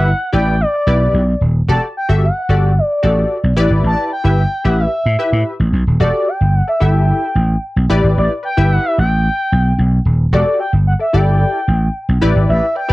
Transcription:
Already playing: G1 F#5
0.32 A1 E4 G4 B4 D5 G5
0.61 D5
0.87 B1 E4 G4 B4 D5
1.14 B1
1.41 D#1
1.68 E1 F#4 G4 A4 D5 A5
1.97 G5
2.09 G1 F#4 G4 A4 E5
2.24 F#5
2.49 G1 F#4 G4 A4 D5
2.79 D5
3.03 A1 F#4 G4 A4 D5
3.44 B1
3.56 A1 E4 G4 B4 D5
3.70 G#1
3.84 A1 A5
4.13 G5
4.24 G1 E4 G4 B4 E5
4.64 A1 E4 G4 B4 E5 F#5
4.80 E5
5.06 A2
5.19 E4 G4 B4 E5
5.33 A2
5.60 A1
5.73 B1
5.87 D#1
6.00 E1 F#4 G4 A4 D5
6.28 G5
6.41 G1
6.55 F#5
6.67 A4 D5 E5
6.80 G1 E4 G4 A4 E5 G5
7.35 A1
7.76 B1
7.90 A1 E4 G4 B4 D5
8.04 G#1
8.17 A1 D5
8.43 B4 D5 G5
8.57 G1 E4 G4 B4 E5
8.72 F#5
8.85 E5
8.98 A1 G5
9.52 B1
9.79 B1
10.05 D#1
10.32 E1 F#4 G4 A4 D5
10.60 G5
10.73 G1
10.87 F#5
10.99 A4 D5 E5
11.13 G1 E4 G4 A4 D5 G5
11.68 A1
12.09 B1
12.21 A1 E4 G4 B4 D5
12.36 G#1
12.49 A1 E5
12.75 B4 D5 G5
12.88 E4 G4 B4 D5

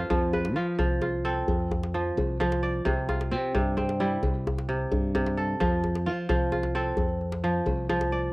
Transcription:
Already playing: C4 D4 G4 A4 B4 C5
0.00 F4
0.10 F2 F3, djembe bass
0.33 B4, djembe tone
0.45 djembe slap
0.56 F3 F4, djembe slap
0.79 C2 F3, djembe bass
1.02 F4, djembe tone
1.25 C4 A4
1.48 F2, djembe bass
1.60 djembe slap
1.71 djembe slap, djembe tone
1.83 djembe slap
1.94 F3
2.17 C2, djembe bass
2.40 F3, djembe slap, djembe tone
2.52 djembe slap
2.63 D5
2.85 C2 C3, djembe bass
3.09 F4, djembe tone
3.21 djembe slap
3.31 C3 C4, djembe slap
3.54 G2 C3, djembe bass
3.77 C4, djembe tone
3.89 djembe slap
4.00 G3 E4
4.23 C2, djembe bass
4.35 djembe slap
4.47 djembe slap, djembe tone
4.58 djembe slap
4.69 C3
4.91 G2, djembe bass
5.15 C3, djembe slap, djembe tone
5.26 djembe slap
5.37 A4
5.60 F2 F3, djembe bass
5.84 djembe tone
5.95 djembe slap
6.06 F3 F4, djembe slap
6.29 C2 F3, djembe bass
6.52 F4, djembe tone
6.63 djembe slap
6.75 C4 A4
6.97 F2, djembe bass
7.09 djembe slap
7.21 djembe slap
7.32 djembe slap
7.44 F3
7.66 C2, djembe bass
7.89 F3, djembe slap, djembe tone
8.01 djembe slap
8.12 D5

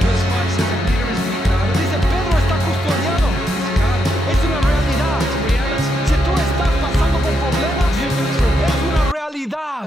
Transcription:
0.01 F#2 C#3 F#3 A3 C#4 A4 C#5, kick, crash
0.30 C#3 F#3 A3 C#4, open hi-hat, tambourine
0.59 F#2 C#3 F#3 A3 C#4, snare, open hi-hat, tambourine
0.75 F#3 A3 C#4
0.87 C#3 F#3, muted clean electric guitar stroke, kick, open hi-hat, tambourine
0.91 A3 C#4
1.04 F#3 A3 C#4
1.17 F#3, open hi-hat, tambourine
1.32 F#3 A3 C#4
1.45 F#2 C#3 F#3 A3, kick, open hi-hat, tambourine
1.49 C#4
1.60 F#3 A3 C#4
1.74 F#2 C#3 F#3 A3 C#4, snare, open hi-hat, tambourine
1.89 F#3 A3 C#4
2.02 C#3 F#3 A3 C#4, kick, open hi-hat, tambourine
2.17 F#3 A3 C#4
2.31 F#2 C#3 F#3 A3 C#4, kick, open hi-hat
2.60 C#3 F#3 A3 C#4, open hi-hat, tambourine
2.88 F#2 C#3 F#3 A3 C#4, snare, open hi-hat, tambourine
2.95 C#4
3.02 F#3 A3 C#4
3.09 F#3
3.18 C#3, muted clean electric guitar stroke, kick, open hi-hat, tambourine
3.23 F#3 A3 C#4
3.33 F#3 A3 C#4
3.47 F#3, open hi-hat, tambourine
3.62 F#3 A3 C#4
3.76 F#2 C#3 F#3 A3 C#4, kick, open hi-hat, tambourine
3.91 F#3 A3 C#4
4.04 F#2 C#3 F#3 A3 C#4, snare, open hi-hat, tambourine
4.19 F#3 A3 C#4
4.34 C#3 F#3 A3 C#4, kick, open hi-hat, tambourine
4.48 A3 C#4
4.53 F#3
4.63 C#2 C#3 F3 G#3 C#4 G#4, kick, open hi-hat
4.92 C#3 F3 G#3 C#4, open hi-hat, tambourine
5.20 C#3 F3 G#3 C#4, snare, open hi-hat, tambourine
5.35 F3 G#3 C#4, snare
5.48 C#3 F3 G#3 C#4, muted clean electric guitar stroke, kick, open hi-hat, tambourine
5.65 F3 G#3 C#4
5.78 C#3, open hi-hat, tambourine
5.95 F3 G#3 C#4
6.08 C#2 C#3 F3 G#3 C#4, kick, open hi-hat, tambourine
6.24 F3 G#3 C#4
6.36 C#3 F3 G#3 C#4, snare, open hi-hat, tambourine
6.52 F3 G#3 C#4
6.65 C#3 F3 G#3, kick, open hi-hat, tambourine
6.69 C#4
6.82 F3 G#3 C#4
6.94 C#2 C#3 F3 G#3 C#4, kick, open hi-hat, tambourine
7.23 C#3 F3 G#3 C#4, open hi-hat, tambourine
7.52 C#3 F3 G#3 C#4, snare, open hi-hat, tambourine
7.67 F3 G#3 C#4, snare
7.81 C#3 F3 G#3, muted clean electric guitar stroke, kick, open hi-hat, tambourine
7.86 C#4
7.97 F3 G#3 C#4
8.10 C#3, open hi-hat, tambourine
8.27 F3 G#3 C#4
8.39 C#2 C#3 F3 G#3, kick, open hi-hat, tambourine
8.43 C#4
8.55 F3 G#3 C#4
8.68 C#3 F3 G#3 C#4, snare, open hi-hat, tambourine
8.84 F3 G#3 C#4
8.96 C#3 F3 G#3, kick, open hi-hat, tambourine
9.01 C#4

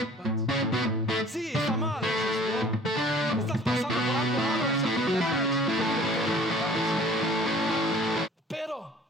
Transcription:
0.01 muted overdriven electric guitar stroke
0.26 A2
0.49 C#3 C#4
0.62 A2
0.72 B2 B3
0.84 A2
1.08 A2 A3
1.20 muted overdriven electric guitar stroke
1.55 D3 D4
1.67 A2
2.02 A2 A3
2.61 A2
2.73 muted overdriven electric guitar stroke
2.85 A3 A4
2.96 D3 D4
3.31 A2
3.55 muted overdriven electric guitar stroke
3.66 B2 B3
3.78 muted overdriven electric guitar stroke
3.90 B2 B3
4.38 A2 A3
4.62 C#3 C#4
4.85 A2 A3
4.97 B2 B3
5.08 F#3 F#4
5.20 E3 E4
5.32 C#3 C#4
5.67 A2 A3
5.79 A2 E3 A3 C#4 A4
6.02 A2 E3 A3 C#4 A4
6.26 A2 E3 A3 C#4 A4
6.49 A2 E3 A3 C#4 A4
6.74 A2 E3 A3 C#4 A4
6.98 A2 E3 A3 C#4 A4
7.21 A2 E3 A3 C#4 A4
7.45 A2 E3 A3 C#4 A4
7.69 A2 E3 A3 C#4 A4
7.92 A2 E3 A3 C#4 A4
8.16 A2 E3 A3 C#4 A4

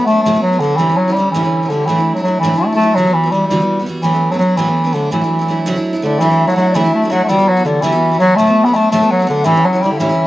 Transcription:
0.01 F#3
0.06 F#3 A3 B3
0.10 A3 D4
0.23 D2 A2 F#3 A3
0.27 A3 B3 D4
0.33 F#3 A3 B3 D4
0.43 F#3
0.52 F#3 A3 B3 D4
0.60 D3 F#3 A3 B3
0.64 D4
0.77 D2 A2 D3 E3 G3 C#4 E4
0.89 D3 G3 C#4 E4
0.97 F#3
1.08 D3 G3 C#4 E4
1.14 D3 G3
1.18 G3 C#4 E4
1.31 D2 E3
1.35 A2 D3 G3 C#4 E4
1.43 D3 G3 C#4 E4
1.63 D3 G3 C#4 E4
1.69 D3 G3 C#4 E4
1.86 D2 A2 E3 F#3 A3 D4 E4
1.98 F#3 A3 D4 E4
2.14 F#3 D4 E4
2.19 F#3 A3
2.23 F#3 A3
2.27 D4 E4
2.40 D2 A2 E3
2.44 F#3 A3 D4 E4
2.54 F#3 A3 D4 E4
2.59 A3
2.72 F#3 A3 D4 E4
2.80 F#3 A3 D4 E4
2.95 D2 D3 E3 F#3 G3 B3
2.99 F#4
3.07 E3 G3 B3 F#4
3.14 E3
3.23 E3 G3 B3 F#4
3.31 E3 G3 B3
3.36 F#4
3.48 D2 D3 E3 G3
3.52 B3 F#4
3.60 E3 G3 B3 F#4
3.79 E3 G3 B3 F#4
3.86 E3 G3 B3 F#4
4.02 D2 A2 E3 F#3 A3 B3 D4
4.13 F#3 A3 B3 D4
4.31 F#3 A3 B3 D4
4.39 F#3 A3 B3 D4
4.57 D2 A2 E3 F#3 A3 B3 D4
4.67 F#3 A3 B3 D4
4.84 F#3 A3 B3 D4
4.93 D3 F#3 A3 B3 D4
5.11 D2 A2 E3 F#3 A3 D4 E4
5.21 A3 D4 E4
5.26 F#3
5.39 F#3 A3 D4 E4
5.48 F#3 A3 D4 E4
5.66 D2 A2 F#3 A3 D4 E4
5.76 F#3 A3 D4 E4
5.93 F#3 A3 D4 E4
6.02 D3 F#3 A3 D4 E4 D5
6.20 D2 A2 E3 F#3 A3 D4 E4 E5
6.30 F#3 A3 D4 E4
6.47 F#3 A3 D4 E4 F#5
6.51 F#3
6.56 F#3 A3 D4 E4
6.60 F#5
6.70 D5
6.74 D2 A2 E3 F#3 A3 D4 E4 E5
6.84 F#3 A3 D4 E4
6.95 A3
7.02 F#3 A3 D4 E4
7.10 F#3 A3 D4 E4 F#5
7.24 A3
7.28 D2 D3 E3 G3 B3 F#4 G5
7.39 E3 G3 B3 F#4
7.48 F#3 F#5
7.57 E3 G3 B3 F#4
7.65 D3 E3 G3 B3 F#4 D5
7.82 D2 D3 E3 G3 B3 F#4 E5
7.92 E3 G3 B3 F#4
8.11 E3 G3 B3 F#4
8.20 E3 F#3 G3 B3 F#4 F#5
8.36 D2 A2 F#3 A3 B3 A5
8.40 A3 D4
8.47 F#3 A3 B3 D4
8.64 F#3 A3 B3 D4 B5
8.74 F#3 A3 B3 D4 A5
8.91 D2 A2 F#3 A3 B3 D4 A5
9.00 F#3 A3 B3 D4
9.11 F#3 F#5
9.19 F#3 A3 B3 D4
9.27 D3 F#3 A3 B3 D4
9.44 D2 A2 D3 E3 G3 C#4 E4 E5
9.54 D3 G3 C#4 E4
9.60 F#5 G5
9.65 F#3
9.73 D3 G3 C#4 E4
9.81 D3 G3 G5
9.85 C#4 E4
9.92 D3
9.98 D2 A2 D3 E3 G3 C#4 E5
10.02 E4
10.09 D3 G3 C#4 E4

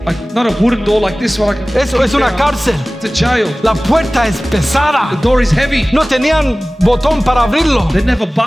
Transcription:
Already playing: B3 E4 G#4 D#5 G#5, riser
0.00 G#1
0.10 snare, closed hi-hat
0.19 E3 B3 D#4 G#4
0.29 B3 E4 G#4 D#5 G#5, open hi-hat
0.48 E1 E3 B3 D#4 E4 G#4 D#5 G#5, snare, closed hi-hat
0.69 closed hi-hat
0.78 E3 B3 D#4 G#4 D#5
0.89 snare, closed hi-hat
0.99 D#5
1.07 E3 B3 D#4 E4 G#4 D#5 G#5, closed hi-hat
1.28 G#1, snare, closed hi-hat
1.37 E3 B3 D#4 F#4 C#5
1.48 closed hi-hat
1.67 B1, snare, closed hi-hat
1.77 E3 B3 D#4 G#4
1.87 B3 E4 G#4 D#5 G#5, open hi-hat
2.06 A1 E3 A3 C#4 E4 G#4 C#5 G#5, snare, closed hi-hat
2.27 snare, closed hi-hat
2.36 E3 A3 C#4 G#4 C#5
2.47 snare, closed hi-hat
2.57 C#5
2.65 E3 A3 C#4 E4 G#4 C#5 G#5, snare, closed hi-hat
2.85 E3 A3 C#4 E4 G#4 C#5 G#5, snare, closed hi-hat
3.06 snare, closed hi-hat
3.15 C#2 E3 A3 C#4 G#4 C#5
3.26 snare, closed hi-hat
3.36 C#5
3.44 E3 A3 C#4 E4 G#4 C#5 G#5, snare, open hi-hat
3.64 A1 E3 A3 C#4 E4 G#4 C#5 G#5, snare, closed hi-hat, noise sweep
3.75 snare
3.85 snare, closed hi-hat
3.94 E3 A3 C#4 G#4 C#5, snare
4.03 E3 A3 C#4 E4 G#4 C#5 G#5, snare, closed hi-hat
4.15 snare
4.24 snare, closed hi-hat
4.34 E3 A3 C#4 G#4 C#5, snare
4.43 C#2 E3 A3 C#4 E4 G#4 C#5 G#5, snare, closed hi-hat
4.54 snare
4.63 E3 A3 C#4 E4 G#4 C#5 G#5, snare, closed hi-hat
4.74 snare
4.83 A3 E4 G#4 C#5 G#5
5.03 G#3 E4 G#4 C#5 G#5, high tom
5.14 mid tom
5.23 E1 B3 E4 G#4 D#5 E5 G#5, kick, closed hi-hat, crash, impact
5.43 closed hi-hat
5.53 E5, snare
5.63 closed hi-hat
5.73 E5
5.82 B3 E4 G#4 D#5 G#5, kick, closed hi-hat
6.02 clap, closed hi-hat
6.12 D#5
6.22 B3 E4 G#4 D#5 C#6, closed hi-hat
6.32 G#1 B3 E4 G#4 D#5 C#6
6.41 closed hi-hat
6.61 open hi-hat
6.81 E1 B3 E4 G#4 D#5 G#5, closed hi-hat
7.01 closed hi-hat
7.11 D#5, snare
7.20 closed hi-hat
7.30 D#5
7.40 B3 E4 G#4 D#5 G#5, closed hi-hat
7.60 G#1, clap, closed hi-hat
7.70 C#5
7.79 B3 E4 G#4 D#5 C#6, kick, closed hi-hat
7.90 B3 E4 G#4 D#5 C#6, snare
7.99 B1, closed hi-hat

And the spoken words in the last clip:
Not a wooden door like this one. I can Eso es una down. cárcel. It's a jail. La puerta es The pesada. door is heavy. No tenían botón para abrirlo. They never.